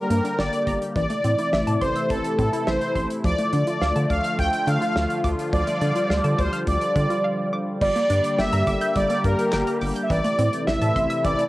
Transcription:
Already playing: D3 G3 A#3 G4
0.10 G2 A#3 A#4, closed hi-hat
0.24 D4, closed hi-hat
0.39 G1 D5, snare
0.53 closed hi-hat
0.67 G1 A#5, kick, closed hi-hat
0.82 closed hi-hat
0.96 A1 C3 E3 A3 E4 D5, kick, closed hi-hat
1.10 A3, closed hi-hat
1.24 A2 C4, closed hi-hat
1.39 E4, closed hi-hat
1.53 A1 E5, snare
1.67 A2 A5, closed hi-hat
1.81 A1 C5 C6, kick, closed hi-hat
1.96 E6, closed hi-hat
2.10 A1 A4, kick, closed hi-hat
2.24 closed hi-hat
2.39 A2 C4 A4, kick, closed hi-hat
2.53 E4, closed hi-hat
2.67 A1 C5 E5, snare
2.81 closed hi-hat
2.95 A1 C6, kick, closed hi-hat
3.10 closed hi-hat
3.24 D2 D3 F3 A3 F4 D5, kick, closed hi-hat
3.38 A3, closed hi-hat
3.53 D3 D4 D5, closed hi-hat
3.67 F4, closed hi-hat
3.81 D2 F5, snare
3.96 D3 A5, closed hi-hat
4.10 D2 F5 D6, kick, closed hi-hat
4.24 F6, closed hi-hat
4.39 D2 G5, kick, closed hi-hat
4.53 closed hi-hat
4.67 D3 D4 F5, closed hi-hat
4.81 F4, closed hi-hat
4.96 D2 F5, snare
5.10 closed hi-hat
5.24 D2 D6, kick, closed hi-hat
5.39 closed hi-hat
5.53 D2 F3 G3 D5, kick, closed hi-hat
5.67 A3, closed hi-hat
5.81 D3 D4, closed hi-hat
5.96 F4, closed hi-hat
6.10 D2 F5, snare
6.24 D3 A5, closed hi-hat
6.38 D2 C5 D6, kick, closed hi-hat
6.53 C5 F6, closed hi-hat
6.67 D2 D5, kick, closed hi-hat
6.81 closed hi-hat
6.96 D3 D4, kick, closed hi-hat
7.10 F4, closed hi-hat
7.24 F5
7.53 D6
7.81 G1 D3 G3 A#3 G4 D5, kick, crash
7.96 A#3, closed hi-hat
8.10 G2 D4, closed hi-hat
8.24 closed hi-hat
8.39 G1 E5 G5, snare
8.53 G2 A#5, closed hi-hat
8.67 G1 D6, kick, closed hi-hat
8.81 G6, closed hi-hat
8.96 G1 G3 D5, kick, closed hi-hat
9.10 A#3, closed hi-hat
9.24 G2 A#4, kick, closed hi-hat
9.39 closed hi-hat
9.53 G1 G5, snare, clap
9.67 A#5, closed hi-hat
9.81 G1 D6, open hi-hat
9.96 G6, closed hi-hat
10.03 E5
10.10 A1 C3 E3 A3 E4 D5, kick, closed hi-hat
10.24 A3, closed hi-hat
10.39 A2 C4, closed hi-hat
10.53 closed hi-hat
10.67 A1 E5, snare
10.81 A2 A5, closed hi-hat
10.96 A1 C6, kick, closed hi-hat
11.10 E6, closed hi-hat
11.24 A1 E3 D5, kick, closed hi-hat
11.39 A3, closed hi-hat

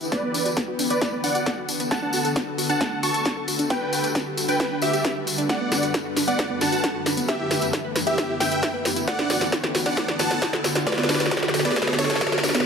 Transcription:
0.01 E4, closed hi-hat, tambourine
0.12 A3 B4 D5, kick, snare, closed hi-hat, tambourine
0.23 B3
0.34 D4, open hi-hat, tambourine
0.46 F#4, closed hi-hat, tambourine
0.56 A4, kick, snare, closed hi-hat, tambourine
0.68 F#4
0.79 D4, open hi-hat, tambourine
0.90 B3 B4 D5, closed hi-hat, tambourine
1.01 A3, kick, snare, closed hi-hat, tambourine
1.13 B3
1.24 D4 D5 F#5, open hi-hat, tambourine
1.35 F#4, closed hi-hat, tambourine
1.46 A4, kick, snare, closed hi-hat, tambourine
1.58 F#4
1.69 D4, open hi-hat, tambourine
1.80 B3, closed hi-hat, tambourine
1.91 A3 F#5 A5, kick, snare, closed hi-hat, tambourine
2.02 D4
2.13 F#4, open hi-hat, tambourine
2.25 A4, closed hi-hat, tambourine
2.36 D5, kick, snare, closed hi-hat, tambourine
2.47 A4
2.58 F#4, open hi-hat, tambourine
2.69 D4 F#5 A5, closed hi-hat, tambourine
2.81 A3, kick, snare, closed hi-hat
2.92 D4
3.03 F#4 A5 C#6, open hi-hat, tambourine
3.14 A4, closed hi-hat, tambourine
3.25 D5, kick, snare, closed hi-hat, tambourine
3.37 A4
3.48 F#4, open hi-hat, tambourine
3.59 D4, closed hi-hat, tambourine
3.70 B3 B4 G5, kick, snare, closed hi-hat, tambourine
3.82 D4
3.93 F#4, open hi-hat, tambourine
4.04 G4, closed hi-hat, tambourine
4.15 B4, kick, snare, closed hi-hat, tambourine
4.26 G4
4.37 F#4, open hi-hat, tambourine
4.48 D4 B4 G5, closed hi-hat, tambourine
4.60 B3, kick, snare, closed hi-hat, tambourine
4.71 D4
4.82 F#4 G4 E5, open hi-hat, tambourine
4.93 G4, closed hi-hat, tambourine
5.04 B4, kick, snare, closed hi-hat, tambourine
5.16 G4
5.27 F#4, open hi-hat, tambourine
5.38 D4, closed hi-hat, tambourine
5.49 A3 D5 F#5, kick, snare, closed hi-hat, tambourine, riser
5.61 B3
5.72 D4, snare, open hi-hat, tambourine
5.82 F#4, closed hi-hat, tambourine
5.94 A4, kick, snare, closed hi-hat, tambourine
6.05 F#4
6.16 D4, snare, open hi-hat, tambourine
6.28 B3 D5 F#5, closed hi-hat
6.39 A3, kick, snare, closed hi-hat, tambourine
6.50 B3
6.61 D4 F#5 A5, snare, open hi-hat, tambourine
6.72 F#4, closed hi-hat, tambourine
6.84 A4, kick, snare, closed hi-hat
6.95 F#4
7.06 D4, snare, open hi-hat, tambourine
7.17 B3, closed hi-hat, tambourine
7.28 B3 G4 E5, kick, snare, closed hi-hat, tambourine
7.40 E4
7.51 G4, snare, open hi-hat, tambourine
7.61 B4, closed hi-hat, tambourine
7.73 E5, kick, snare, closed hi-hat, tambourine
7.85 B4
7.96 B4, snare, open hi-hat, tambourine
8.07 E4 G4 E5, closed hi-hat, tambourine
8.18 B3, kick, snare, closed hi-hat, tambourine
8.29 E4
8.40 G4 E5 G5, snare, open hi-hat, tambourine
8.51 B4, closed hi-hat, tambourine
8.62 E5, kick, snare, closed hi-hat, tambourine
8.74 B4
8.85 G4, snare, open hi-hat, tambourine
8.96 E4, closed hi-hat, tambourine
9.07 A3 D5 F#5, kick, snare, closed hi-hat
9.19 D4, snare
9.30 F#4, snare, open hi-hat, tambourine
9.41 A4, snare, closed hi-hat, tambourine
9.52 D5, kick, snare, closed hi-hat, tambourine
9.63 A4, snare
9.75 F#4, snare, open hi-hat, tambourine
9.86 D4 D5 F#5, snare, closed hi-hat, tambourine
9.97 A3, kick, snare, closed hi-hat, tambourine
10.08 D4, snare
10.19 F#4 F#5 A5, snare, open hi-hat, tambourine
10.31 A4, snare, closed hi-hat, tambourine
10.42 D5, kick, snare, closed hi-hat, tambourine
10.53 A4, snare
10.64 F#4, snare, open hi-hat, tambourine
10.75 D4, snare, closed hi-hat, tambourine
10.87 A3 B4 D5, kick, snare, closed hi-hat, tambourine
10.92 snare
10.98 B3, snare
11.03 snare
11.09 D4, snare, open hi-hat, tambourine
11.15 snare
11.20 F#4, snare, closed hi-hat, tambourine
11.26 snare
11.31 A4, kick, snare, closed hi-hat, tambourine
11.37 snare
11.43 F#4, snare
11.48 snare
11.54 F#4, snare, open hi-hat, tambourine
11.59 snare
11.65 B3 B4 D5, snare, closed hi-hat, tambourine
11.71 snare
11.76 A3, kick, snare, closed hi-hat, tambourine
11.82 snare
11.87 B3, snare
11.93 snare
11.99 D4 A4 C#5, snare, open hi-hat, tambourine
12.04 snare
12.10 F#4, snare, closed hi-hat, tambourine
12.15 snare
12.21 A4, kick, snare, closed hi-hat, tambourine
12.27 snare
12.32 F#4, snare
12.38 snare
12.43 D4, snare, open hi-hat, tambourine
12.49 snare
12.54 B3, snare, closed hi-hat, tambourine
12.60 snare

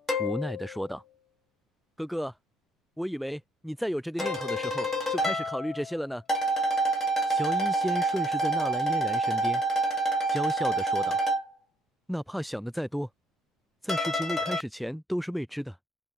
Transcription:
Already playing: D3
0.09 C5
4.19 C3 C5
4.26 C5
4.34 C5
4.41 C5
4.48 C5
4.56 C5
4.63 C5
4.71 C5
4.78 C5
4.84 C5
4.92 C5
5.00 C5
5.06 C5
5.18 G5
5.24 E5
6.29 G5
6.35 G5
6.41 G5
6.48 G5
6.56 G5
6.63 G5
6.71 G5
6.77 G5
6.85 G5
6.93 G5
7.01 G5
7.07 G5
7.16 G5
7.22 G5
7.30 G5
7.38 G5
7.44 G5
7.52 G5
7.60 G5
7.66 G5
7.73 G5
7.81 G5
7.88 G5
7.95 G5
8.02 G5
8.09 G5
8.16 G5
8.24 G5
8.32 G5
8.39 G5
8.45 G5
8.52 G5
8.60 G5
8.65 G5
8.73 G5
8.79 G5
8.86 G5
8.92 G5
9.01 G5
9.07 G5
9.13 G5
9.23 G5
9.30 G5
9.38 G5
9.44 G5
9.54 G5
9.62 G5
9.70 G5
9.76 G5
9.83 G5
9.91 G5
9.97 G5
10.05 G5
10.12 G5
10.20 G5
10.29 G5
10.36 G5
10.44 G5
10.50 G5
10.57 G5
10.65 G5
10.72 G5
10.78 G5
10.87 G5
10.95 G5
11.03 G5
11.11 G5
11.19 G5
11.26 G5
13.89 E5
13.97 E5
14.05 E5
14.14 E5
14.22 E5
14.29 E5
14.37 E5
14.46 E5
14.51 E5

